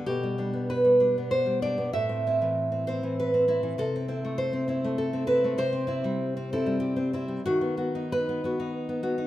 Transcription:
0.06 B2 G4
0.23 G3
0.38 G3 D4
0.53 B3
0.70 B4
0.84 G3
1.00 G3 D4
1.18 B3
1.31 C5
1.46 G3
1.62 G3 D4 D5
1.78 B3
1.93 A2 E5
2.09 C4
2.27 C4 E4
2.42 E3
2.72 C4
2.87 C4 E4 C5
3.03 E3
3.20 B4
3.34 C4
3.48 C4 E4
3.63 E3
3.78 C3 A4
3.96 C4
4.08 C4 E4
4.25 A3
4.38 C5
4.53 C4
4.68 C4 E4
4.84 A3
4.98 A4
5.13 C4
5.27 C4 E4 B4
5.44 A3
5.58 C3 C5
5.73 C4
5.87 C4 E4
6.04 G3
6.37 C4
6.53 C4 E4 A4
6.66 G3
6.80 G4
6.96 C4
7.13 C4 E4
7.28 G3
7.46 D#3 F#4
7.61 B3
7.77 B3 F#4
7.95 D#4
8.12 B4
8.29 B3
8.44 B3 F#4
8.60 D#4
8.89 B3
9.03 B3 F#4
9.18 D#4

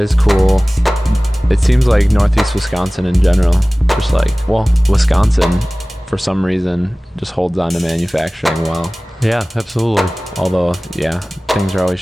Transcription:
0.11 kick, closed hi-hat
0.20 closed hi-hat
0.29 clap, closed hi-hat
0.39 kick, closed hi-hat
0.49 closed hi-hat
0.58 closed hi-hat
0.68 closed hi-hat, open hi-hat
0.77 kick, closed hi-hat
0.86 clap, closed hi-hat
0.96 closed hi-hat
1.06 kick, closed hi-hat
1.15 closed hi-hat
1.25 closed hi-hat
1.34 closed hi-hat
1.44 kick
1.63 kick, closed hi-hat
1.72 closed hi-hat
1.81 closed hi-hat
1.91 kick, closed hi-hat
2.01 closed hi-hat
2.10 kick, closed hi-hat
2.20 kick, closed hi-hat
2.38 clap, closed hi-hat
2.48 closed hi-hat
2.57 closed hi-hat
2.67 closed hi-hat
2.76 closed hi-hat
2.86 closed hi-hat
3.14 kick, closed hi-hat
3.24 closed hi-hat
3.33 closed hi-hat
3.43 kick, closed hi-hat
3.53 closed hi-hat
3.62 closed hi-hat
3.71 closed hi-hat
3.81 kick
3.90 clap, closed hi-hat
4.00 closed hi-hat
4.09 kick, closed hi-hat
4.19 closed hi-hat
4.28 closed hi-hat
4.38 closed hi-hat
4.66 kick, closed hi-hat
4.76 closed hi-hat
4.85 closed hi-hat
4.95 kick, closed hi-hat
5.04 closed hi-hat
5.14 kick, closed hi-hat
5.23 kick, closed hi-hat
5.42 clap, closed hi-hat
5.52 closed hi-hat
5.61 closed hi-hat
5.71 closed hi-hat
5.80 closed hi-hat
5.90 closed hi-hat
7.70 closed hi-hat, crash
7.80 closed hi-hat
7.89 closed hi-hat
7.99 closed hi-hat
8.08 closed hi-hat
8.18 closed hi-hat
8.27 closed hi-hat
8.46 clap, closed hi-hat
8.56 closed hi-hat
8.65 closed hi-hat
8.75 closed hi-hat
8.84 closed hi-hat
8.94 closed hi-hat
9.22 closed hi-hat
9.32 closed hi-hat
9.41 closed hi-hat
9.50 closed hi-hat
9.60 closed hi-hat
9.70 closed hi-hat
9.79 closed hi-hat
9.98 clap, closed hi-hat
10.07 closed hi-hat
10.17 closed hi-hat
10.26 closed hi-hat
10.36 closed hi-hat
10.45 closed hi-hat
10.74 closed hi-hat
10.83 closed hi-hat
10.93 closed hi-hat
11.02 closed hi-hat
11.12 closed hi-hat
11.22 closed hi-hat
11.31 closed hi-hat
11.50 clap, closed hi-hat
11.59 closed hi-hat
11.69 closed hi-hat
11.78 closed hi-hat
11.88 closed hi-hat

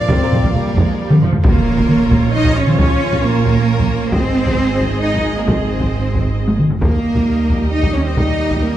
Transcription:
Already playing: F3 A#3 D5 F5
0.08 F1 F2 F3 C4 A#4 C5, taiko
0.20 F2 F3 A#4, taiko low-mid
0.32 F1 F2 F3 A#4, taiko low-mid
0.43 F2 F3 A#4, taiko
0.50 F1 F2 A#3
0.55 F1 G3 A#4
0.65 F2
0.76 F1 F2 G#3, taiko
0.88 F2
1.00 G3
1.10 F2, taiko mid
1.21 F1 F2 F3, taiko low-mid
1.33 taiko low
1.43 A#1 F3 A#3 C#4 F4 A#4 C#5, taiko, impact
1.56 taiko mid
1.77 taiko
1.89 taiko mid
2.11 taiko
2.33 D#4 D#5
2.45 taiko
2.53 C#4 C#5
2.65 C4 C5, taiko mid
2.69 C5
2.77 C#4 C#5, taiko
3.12 taiko
3.22 A#3 A#4
3.45 taiko
3.80 taiko
4.11 G#1 D#3 G#3 C4 G#4 C5 D#5, taiko
4.46 taiko
4.80 taiko
5.01 D#4 D#5
5.14 taiko
5.36 A#3 A#4
5.46 C4 C5, taiko
5.80 taiko
6.14 taiko
6.48 taiko high
6.59 taiko mid
6.70 taiko low
6.81 D#2 D#3 G3 A#3 G4 A#4 D#5, taiko
7.15 taiko
7.49 taiko
7.71 D#4 D#5
7.83 taiko
7.93 C#4 C#5
8.03 C4 C5
8.15 D#4 D#5, taiko
8.50 taiko
8.61 A#3 A#4

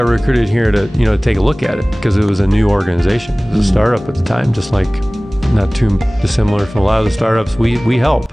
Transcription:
Already playing: D3 G#3 C4 F4 G4 A#4
0.07 A#1, closed hi-hat
0.18 G1 D3 G3 G#3 F4, closed hi-hat
0.25 A#3
0.36 closed hi-hat
0.47 closed hi-hat
0.65 G1, kick, closed hi-hat
0.76 D4 F4, snare, clap, closed hi-hat
0.94 F1, kick, closed hi-hat
1.05 A#1 G4, snare, closed hi-hat
1.23 C2 G4 A#4, closed hi-hat
1.34 F1 D#3 G#3 C4 F4, kick, closed hi-hat
1.53 closed hi-hat
1.64 D#3 G#3 C4 F4 C5, closed hi-hat
1.82 C2, kick, closed hi-hat
1.93 F2, snare, clap, closed hi-hat
2.11 F2, closed hi-hat
2.22 D#3 G#3 C4 F4, closed hi-hat
2.40 F1, kick, closed hi-hat
2.51 G#1 G#4, closed hi-hat
2.69 closed hi-hat
2.80 G4, closed hi-hat
2.98 G#1 F4, kick, closed hi-hat
3.10 snare, clap, closed hi-hat
3.27 F1, closed hi-hat
3.38 G1, kick, snare, closed hi-hat
3.57 F1, closed hi-hat
3.67 A#1 D3 G#3 C4 G4, closed hi-hat
3.86 closed hi-hat
3.97 D3 G#3 C4 G4, closed hi-hat
4.15 F2, closed hi-hat
4.26 A#2, snare, clap, closed hi-hat
4.44 A#2, closed hi-hat
4.55 D3 G#3 C4 G4, closed hi-hat
4.73 A#1, snare, closed hi-hat
4.84 G1 F3 A#3 D4 G4, closed hi-hat
5.02 closed hi-hat
5.14 closed hi-hat
5.32 G1, closed hi-hat
5.42 C2 F3 A#3 C4 G4, snare, clap, closed hi-hat
5.61 C2, closed hi-hat
5.71 G1, snare, closed hi-hat
5.89 F1, closed hi-hat
6.01 A#1 F3 A#3 D4 G4 F5, kick, closed hi-hat, crash
6.08 G#4
6.19 D5
6.30 A#1, muted clean electric guitar stroke, kick, closed hi-hat
6.48 C4 D#5, closed hi-hat
6.59 C2 D5, snare, clap, closed hi-hat
6.77 C2 D4 C5
6.88 muted clean electric guitar stroke, kick, open hi-hat
7.06 A#1 A#3 A#4, snare, closed hi-hat
7.17 A#2 D5, closed hi-hat
7.35 A#3
7.46 A#2 F3 A#3 C4 G#4, muted clean electric guitar stroke, kick, closed hi-hat
7.54 D4
7.64 A#2 C4, kick, closed hi-hat
7.71 A4
7.75 A#4, muted clean electric guitar stroke, snare, clap, closed hi-hat
7.93 D4
8.04 A#1 C4, closed hi-hat
8.22 closed hi-hat

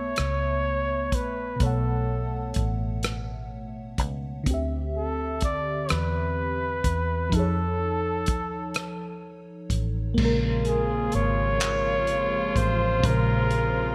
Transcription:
Already playing: B1 A3 B3 C#5 E5 A5
0.16 C#2, cross-stick, closed hi-hat
1.12 A#1 B4, kick, closed hi-hat
1.56 B2 A3, closed hi-hat
1.60 B1 A4 C#5, kick
1.66 F#5
2.54 A1, kick, closed hi-hat
3.03 cross-stick, closed hi-hat
3.98 C#2, kick, closed hi-hat
4.44 D2 D3 C4, kick, closed hi-hat
4.51 G4 E5
4.97 A4
5.41 D5, kick, closed hi-hat
5.89 E2 B4, cross-stick, closed hi-hat
6.84 E2, kick, closed hi-hat
7.29 F2 F3 D#4, kick, closed hi-hat
7.35 G#4 A4
7.39 A4 C#5
8.26 D#2, kick, closed hi-hat
8.74 cross-stick, closed hi-hat
9.70 A1, kick, closed hi-hat
10.14 C3 C#3 F3 G#3 A#3 F4, kick, crash
10.18 A#1 C#3 F3 A#3 F4
10.25 A#4
10.65 G#4, closed hi-hat
11.12 G#1 C#5, closed hi-hat
11.60 clap, closed hi-hat
12.07 closed hi-hat
12.56 A1 C5, kick, closed hi-hat
13.00 A#2 G#3, kick, closed hi-hat
13.04 A#1 C#3 C4 A#4
13.10 C5
13.51 closed hi-hat

